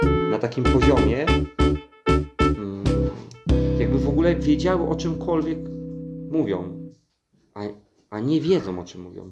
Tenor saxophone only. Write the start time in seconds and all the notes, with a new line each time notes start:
0.06 A4
0.65 A4
0.82 A4
0.97 A4
1.27 A4
1.59 A4
2.07 A4
2.39 A4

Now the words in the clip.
Na takim poziomie, mm, jakby w ogóle wiedziały o czymkolwiek mówią. A, a nie wiedzą o czym mówią.